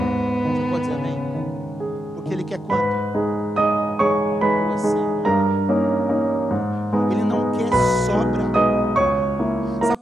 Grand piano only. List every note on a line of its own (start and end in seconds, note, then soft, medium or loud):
0.00 2.67 G#2 soft
0.45 1.17 D#3 soft
0.90 1.35 C#3 soft
1.35 2.07 D#3 soft
1.80 2.53 G#4 soft
2.26 2.71 D#3 soft
2.70 3.13 G#2 soft
2.70 3.54 B4 soft
2.70 3.57 B5 medium
3.14 3.53 G#3 soft
3.14 3.54 D#4 soft
3.14 3.54 G#4 soft
3.56 3.96 G#3 soft
3.56 3.96 D#4 soft
3.56 3.96 G#4 soft
3.56 3.97 D#5 soft
3.56 3.99 D#6 medium
3.99 4.38 G#3 soft
3.99 4.38 D#4 soft
3.99 4.38 G#4 soft
3.99 4.39 C#5 soft
3.99 4.42 C#6 medium
4.41 4.80 G#3 soft
4.41 4.80 D#4 soft
4.41 4.80 G#4 soft
4.41 5.22 B4 soft
4.41 5.26 B5 medium
4.83 5.22 G#3 soft
4.83 5.22 D#4 soft
4.83 5.22 G#4 soft
5.25 5.67 G2 soft
5.25 7.28 A#4 medium
5.25 7.31 A#5 medium
5.69 6.06 A#3 soft
5.69 6.06 C#4 soft
5.69 6.06 D#4 soft
6.09 6.46 A#3 soft
6.09 6.46 C#4 soft
6.09 6.46 D#4 soft
6.51 6.90 G#2 soft
6.93 7.29 G#3 soft
6.93 7.29 B3 soft
6.93 7.29 D#4 soft
7.32 7.69 G#3 soft
7.32 7.69 B3 soft
7.32 7.69 D#4 soft
7.72 8.12 B1 soft
7.72 8.50 B4 medium
7.72 8.53 B5 medium
8.14 8.50 G#3 soft
8.14 8.50 B3 soft
8.14 8.51 D#4 soft
8.54 8.92 G#3 soft
8.54 8.92 B3 soft
8.54 8.92 D#4 soft
8.54 8.93 D#5 medium
8.54 8.95 D#6 medium
8.96 9.37 C#2 soft
8.96 9.78 C#5 soft
8.96 9.81 C#6 medium
9.39 9.78 A#3 soft
9.39 9.78 E4 soft
9.81 9.95 A#3 soft
9.81 9.95 E4 soft
9.81 9.95 A#4 soft
9.81 9.95 A#5 medium